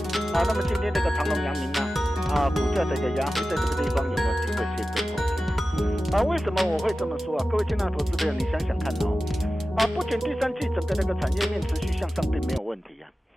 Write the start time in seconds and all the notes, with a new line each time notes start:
Already playing: D#2 D#3 F#3 F#4
0.04 F#3 F#4, closed hi-hat
0.10 closed hi-hat
0.14 G#3 G#4 E6, clap
0.21 closed hi-hat
0.28 closed hi-hat
0.35 D#2 A#3 A#4 F#6, kick, closed hi-hat
0.40 closed hi-hat
0.45 closed hi-hat
0.50 closed hi-hat
0.55 E2 B3 B4, closed hi-hat
0.61 D#2, kick, closed hi-hat
0.68 closed hi-hat
0.75 cross-stick, closed hi-hat
0.95 D#2 A#3 A#4 G#6, kick, closed hi-hat
1.15 closed hi-hat
1.20 closed hi-hat
1.25 G#3 G#4, closed hi-hat
1.30 closed hi-hat
1.35 F#3 F#4, closed hi-hat
1.55 open hi-hat
1.75 G#3 G#4 F#6, clap, closed hi-hat
1.96 D#2 A#3 A#4 D#6, kick, closed hi-hat
2.06 closed hi-hat
2.16 F#3 F#4, closed hi-hat
2.22 D#2, kick, closed hi-hat
2.29 closed hi-hat
2.33 D#2 D#3 F#3 A#3, kick, cross-stick, open hi-hat
2.39 F#4
2.51 D#3 F#3
2.56 D#2 D#3 F#3 G#3 F#4 G#4 D#6, kick, closed hi-hat
2.61 F#4
2.76 F#3 F#4, closed hi-hat
2.96 G#3 G#4, closed hi-hat
3.17 closed hi-hat
3.21 closed hi-hat
3.27 F#3 F#4, closed hi-hat
3.32 closed hi-hat
3.37 G#3 G#4 E6, clap, closed hi-hat
3.43 closed hi-hat
3.50 closed hi-hat
3.56 D#2 A#3 A#4 F#6, kick, closed hi-hat
3.62 closed hi-hat
3.67 closed hi-hat
3.72 closed hi-hat
3.77 B3 B4, closed hi-hat
3.84 D#2, kick, closed hi-hat
3.90 closed hi-hat
3.97 cross-stick, closed hi-hat
4.07 F#2
4.17 D#2 A#3 A#4 G#6, kick, closed hi-hat
4.37 closed hi-hat
4.42 closed hi-hat
4.47 G#3 G#4, closed hi-hat
4.52 closed hi-hat
4.57 F#3 F#4, cross-stick, closed hi-hat
4.78 closed hi-hat
4.83 closed hi-hat
4.88 closed hi-hat
4.93 closed hi-hat
4.98 G#3 G#4, clap, closed hi-hat
5.08 closed hi-hat
5.18 D#2 A#3 A#4 F#6, kick, closed hi-hat
5.28 closed hi-hat
5.38 F#3 F#4, closed hi-hat
5.48 D#2, kick
5.58 D#2 D#6, kick, cross-stick, closed hi-hat
5.73 D#3 F#3
5.78 D#2 G#3 G#4, kick, closed hi-hat
5.83 F#4
5.98 F#3 F#4, closed hi-hat
6.05 D#2, kick, closed hi-hat
6.12 closed hi-hat
6.18 G#3 G#4, closed hi-hat
6.38 closed hi-hat
6.49 F#3 F#4
6.59 G#3 G#4, clap, closed hi-hat
6.79 A#3 A#4, closed hi-hat
6.89 closed hi-hat
6.99 B3 B4, closed hi-hat
7.19 closed hi-hat
7.39 D#2 A#3 A#4, closed hi-hat
7.59 closed hi-hat
7.69 D#2 G#3 G#4, kick
7.79 F#3 F#4, closed hi-hat
7.90 C#2
7.99 D#2, kick, closed hi-hat, open hi-hat
8.07 closed hi-hat
8.13 closed hi-hat
8.20 G#3 G#4, clap, closed hi-hat
8.40 D#2 A#3 A#4, kick, closed hi-hat
8.60 D#2 F#3 F#4, kick, closed hi-hat
8.78 D#3 F#3 A#3, closed hi-hat
8.83 F#4, closed hi-hat
8.90 closed hi-hat
8.95 D#3 F#3, closed hi-hat
9.00 D#2 G#3 G#4, kick, closed hi-hat
9.06 F#4
9.20 F#3 F#4, closed hi-hat
9.27 D#2, kick, closed hi-hat
9.34 closed hi-hat
9.40 G#3 G#4, closed hi-hat
9.60 closed hi-hat
9.71 F#3 F#4
9.81 G#3 G#4, clap, closed hi-hat
10.01 A#3 A#4, closed hi-hat
10.11 closed hi-hat
10.21 B3 B4, closed hi-hat
10.42 closed hi-hat
10.62 D#2 A#3 A#4, closed hi-hat
10.82 closed hi-hat
10.88 D#2 G#4, kick, closed hi-hat
10.93 G#3, closed hi-hat
11.01 F#3 F#4, closed hi-hat
11.22 D#2, kick, closed hi-hat
11.27 closed hi-hat
11.32 closed hi-hat
11.37 closed hi-hat
11.42 G#3 G#4, clap, closed hi-hat
11.62 D#2 A#3 A#4, kick, closed hi-hat
11.69 closed hi-hat
11.76 closed hi-hat
11.82 D#2 F#3 F#4, kick, closed hi-hat
11.87 closed hi-hat
11.92 closed hi-hat
11.98 closed hi-hat
12.02 closed hi-hat
12.09 closed hi-hat
12.16 D#3, closed hi-hat
12.21 D#2 F#3 A#3, kick, closed hi-hat
12.28 F#4
12.43 closed hi-hat
12.50 D#2, kick, closed hi-hat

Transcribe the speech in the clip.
啊，那么今天这个长隆、阳明呢，啊，股价的一个压回，在这个地方有没有机会先蹲后跳？啊，为什么我会这么说啊？各位亲爱的投资朋友，你想想看哦，啊，不仅第三季整个这个产业面持续向上，并没有问题啊，